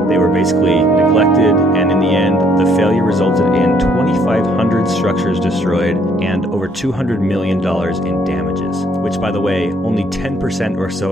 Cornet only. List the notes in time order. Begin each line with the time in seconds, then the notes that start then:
0.05 A#4
1.04 G#4
1.53 F#4
2.03 A#4
3.09 B4
4.24 C#5
5.50 B4
6.94 C#5